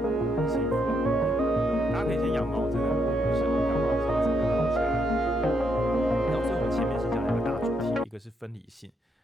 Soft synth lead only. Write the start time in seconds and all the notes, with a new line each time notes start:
0.04 G#4
0.38 A#4
0.71 C5
1.05 C#5
1.39 D#5
2.74 C#5
4.09 D#5
4.76 F5
5.43 C5